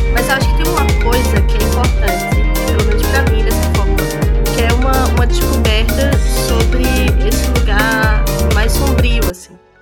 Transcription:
Already playing: analog synth pad C3 G3 A#3 D#4 D5, clean electric guitar A#4
0.06 analog synth bass C2, synth pluck C4
0.17 grand piano D3 G3 F4 D5, synth pluck C4, clean electric guitar C5, open hi-hat, high woodblock, shaker
0.30 synth pluck C4, closed hi-hat, shaker
0.41 analog synth bass D2, analog synth pad D3 F4 A#4 G5, clean electric guitar A#4, synth pluck D5, kick, closed hi-hat, shaker
0.54 synth pluck G4
0.65 grand piano D3 F3 F4 A#4, synth pluck D#5, open hi-hat, shaker
0.77 analog synth bass D2, synth pluck G4, clean electric guitar G#4, closed hi-hat, shaker
0.89 synth pluck C5, kick, snare, closed hi-hat, shaker
1.01 synth pluck G4, high woodblock
1.13 analog synth bass D2, grand piano D3 G3 F4 A#4, synth pluck G4, clean electric guitar A#4, open hi-hat, shaker
1.25 synth pluck C5, closed hi-hat, shaker
1.36 synth pluck G4, kick, closed hi-hat, high woodblock, shaker
1.49 synth pluck A#4
1.60 analog synth bass D2, grand piano D3 G3 F4 C5, synth pluck G4, open hi-hat, shaker
1.72 synth pluck G4, closed hi-hat, shaker
1.84 clean electric guitar D5, kick, snare, closed hi-hat, shaker
1.96 analog synth bass D2, synth pluck G4
2.08 grand piano G3 D#4 F5, synth pluck G4, clean electric guitar F5, open hi-hat, high woodblock, shaker
2.20 synth pluck G4, closed hi-hat, shaker
2.32 analog synth bass D#2, analog synth pad D#3 A#3 C4 F4, synth pluck C5, clean electric guitar C5, kick, closed hi-hat, shaker
2.44 synth pluck D#4
2.55 grand piano G3 D#4 C5, synth pluck D5, open hi-hat, shaker
2.68 analog synth bass D#2, synth pluck D#4, clean electric guitar A#4, closed hi-hat, shaker
2.79 synth pluck A#4, kick, snare, closed hi-hat, shaker
2.91 synth pluck D#4, high woodblock
3.03 analog synth bass D#2, grand piano G3 D#4 C5, synth pluck D#4, clean electric guitar G#4, open hi-hat, shaker
3.15 synth pluck A#4, closed hi-hat, shaker
3.27 synth pluck D#4, clean electric guitar G4, kick, closed hi-hat, high woodblock, shaker
3.39 synth pluck G4
3.51 analog synth bass D#2, grand piano G3 D#4 D#5, synth pluck D#4, open hi-hat, shaker
3.63 synth pluck D#4, snare, closed hi-hat, shaker
3.74 clean electric guitar G4, kick, snare, closed hi-hat, shaker
3.87 analog synth bass D#2, synth pluck D#4
3.98 grand piano D3 G#3 D4 D5, synth pluck D#4, clean electric guitar A#4, open hi-hat, high woodblock, shaker
4.11 synth pluck D#4, closed hi-hat, shaker
4.22 analog synth bass D2, analog synth pad D3 A#3 G#4, synth pluck G#4, kick, closed hi-hat, shaker
4.34 synth pluck A#3
4.46 grand piano D3 G#3 D4 A#4, synth pluck A#4, snare, open hi-hat, shaker
4.58 analog synth bass D2, synth pluck A#3, closed hi-hat, shaker
4.70 synth pluck G4, kick, snare, closed hi-hat, shaker
4.82 synth pluck A#3, high woodblock
4.93 analog synth bass D2, grand piano D3 G#3 D4 A#4, synth pluck A#3, open hi-hat, shaker
5.06 synth pluck G4, closed hi-hat, shaker
5.17 synth pluck A#3, kick, closed hi-hat, high woodblock, shaker
5.30 synth pluck F4
5.41 analog synth bass D2, grand piano D3 G#3 D4 C5, synth pluck A#3, open hi-hat, shaker
5.53 synth pluck A#3, closed hi-hat, shaker
5.64 kick, snare, closed hi-hat, shaker
5.77 analog synth bass D2, synth pluck A#3
5.89 grand piano C3 A#3 D#4 D#5, synth pluck A#3, open hi-hat, high woodblock, shaker
6.01 synth pluck A#3, closed hi-hat, shaker
6.12 analog synth bass C2, analog synth pad C3 G3 D#4 D5, clean electric guitar G4, synth pluck A#4, kick, closed hi-hat, crash, shaker
6.25 synth pluck C4
6.36 grand piano C3 A#3 D#4 C5, synth pluck C5, open hi-hat, shaker
6.49 analog synth bass C2, synth pluck C4, clean electric guitar F4, closed hi-hat, shaker
6.60 synth pluck G4, kick, snare, closed hi-hat, shaker
6.72 synth pluck C4, high woodblock
6.84 analog synth bass C2, grand piano C3 A#3 D#4 C5, synth pluck C4, clean electric guitar G4, open hi-hat, shaker
6.96 synth pluck G#4, closed hi-hat, shaker
7.08 synth pluck C4, kick, closed hi-hat, high woodblock, shaker
7.20 synth pluck G4
7.31 analog synth bass C2, grand piano C3 A#3 D#4 D5, synth pluck C4, open hi-hat, shaker
7.44 synth pluck C4, snare, closed hi-hat, shaker
7.55 clean electric guitar A#4, kick, snare, closed hi-hat, shaker
7.68 analog synth bass C2, synth pluck C4
7.79 grand piano D3 G3 F4 D5, synth pluck C4, clean electric guitar C5, open hi-hat, high woodblock, shaker
7.92 synth pluck C4, closed hi-hat, shaker
8.03 analog synth bass D2, analog synth pad D3 F4 G4 A#4, synth pluck D5, clean electric guitar D5, kick, closed hi-hat, shaker
8.15 synth pluck G4
8.27 grand piano D3 G3 F4 A#4, synth pluck D#5, open hi-hat, shaker
8.39 analog synth bass D2, synth pluck G4, closed hi-hat, shaker
8.51 synth pluck C5, kick, snare, closed hi-hat, shaker
8.63 synth pluck G4, high woodblock
8.75 analog synth bass D2, grand piano D3 G3 F4 A#4, synth pluck G4, open hi-hat, shaker
8.87 synth pluck C5, closed hi-hat, shaker
8.98 synth pluck G4, kick, closed hi-hat, high woodblock, shaker
9.11 synth pluck A#4
9.22 analog synth bass D2, grand piano D3 G3 F4 C5, synth pluck G4, open hi-hat, shaker

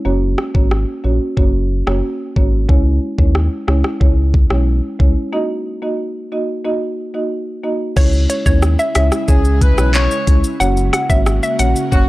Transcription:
0.05 analog synth bass F#1, marimba A#3 C#4 F#4 C#5
0.38 cross-stick
0.54 analog synth bass G#1, marimba A#3 C#4 F#4 C#5, kick
0.71 cross-stick
1.04 analog synth bass A#1, marimba A#3 C#4 F#4 C#5
1.37 analog synth bass F#1, marimba A#3 C#4 F#4 C#5, kick
1.87 analog synth bass F#1, marimba A#3 C#4 F#4 C#5, cross-stick
2.36 analog synth bass G#1, marimba A#3 C#4 F#4 C#5, kick
2.69 analog synth bass C#2, marimba G#3 C#4 E4 C#5, kick
3.18 analog synth bass D#2, marimba G#3 C#4 E4 C#5, kick
3.35 cross-stick
3.68 analog synth bass C#2, marimba G#3 C#4 E4 C#5, cross-stick
3.84 cross-stick
4.01 analog synth bass C#2, marimba G#3 C#4 E4 C#5, kick
4.34 kick
4.50 analog synth bass B1, marimba G#3 C#4 E4 C#5, cross-stick
5.00 analog synth bass C#2, marimba G#3 C#4 E4 C#5, kick
5.33 marimba A#3 D#4 F#4 D#5
5.82 marimba A#3 D#4 F#4 D#5
6.32 marimba A#3 D#4 F#4 D#5
6.65 marimba A#3 D#4 F#4 D#5
7.14 marimba A#3 D#4 F#4 D#5
7.64 marimba A#3 D#4 F#4 D#5
7.96 analog synth bass C#2, ambient pad C#3 G#3 E4, marimba G#3 C#4 E4 C#5, synth pluck C#5, kick, crash, shaker
8.13 shaker
8.30 synth pluck C#5, closed hi-hat, shaker
8.46 analog synth bass D#2, marimba G#3 C#4 E4 C#5, synth pluck C#5, kick, shaker
8.62 cross-stick, shaker
8.79 synth pluck E5, shaker
8.95 analog synth bass C#2, marimba G#3 C#4 E4 C#5, synth pluck E5, cross-stick, closed hi-hat, shaker
9.12 cross-stick, shaker
9.28 analog synth bass C#2, marimba G#3 C#4 E4 C#5, horn section G#4, kick, shaker
9.45 shaker
9.61 horn section B4, kick, closed hi-hat, shaker
9.78 analog synth bass B1, marimba G#3 C#4 E4 C#5, cross-stick, shaker
9.94 horn section C#5, clap, shaker
10.11 shaker
10.27 analog synth bass C#2, marimba G#3 C#4 E4 C#5, kick, closed hi-hat, shaker
10.44 shaker
10.60 analog synth bass F#1, marimba A#3 C#4 F#4 C#5, ambient pad A#3 F#4, synth pluck F#5, shaker
10.77 shaker
10.93 synth pluck F#5, cross-stick, closed hi-hat, shaker
11.09 analog synth bass G#1, marimba A#3 C#4 F#4 C#5, synth pluck E5, kick, shaker
11.26 cross-stick, shaker
11.43 synth pluck E5, shaker
11.59 analog synth bass A#1, marimba A#3 C#4 F#4 C#5, synth pluck F#5, closed hi-hat, shaker
11.76 shaker
11.92 analog synth bass F#1, marimba A#3 C#4 F#4 C#5, horn section F#4, kick, shaker

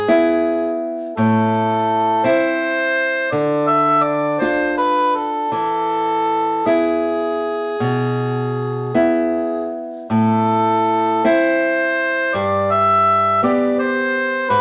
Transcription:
Already playing: harmonica G#4
0.08 nylon-string guitar B3 E4
1.17 nylon-string guitar A2, harmonica A4
2.24 nylon-string guitar C4 E4, harmonica C5
3.31 nylon-string guitar D3, harmonica D5
3.67 harmonica E5
4.03 harmonica D5
4.39 nylon-string guitar D4 F4, harmonica C5
4.77 harmonica B4
5.15 harmonica A4
5.52 nylon-string guitar E3, harmonica A4
6.65 nylon-string guitar B3 E4, harmonica G#4
7.80 nylon-string guitar B2
8.94 nylon-string guitar B3 E4
10.10 nylon-string guitar A2, harmonica A4
11.24 nylon-string guitar C4 E4, harmonica C5
12.34 nylon-string guitar G2, harmonica D5
12.71 harmonica E5
13.43 nylon-string guitar B3 G4, harmonica D5
13.79 harmonica C5
14.50 nylon-string guitar G#2, harmonica B4

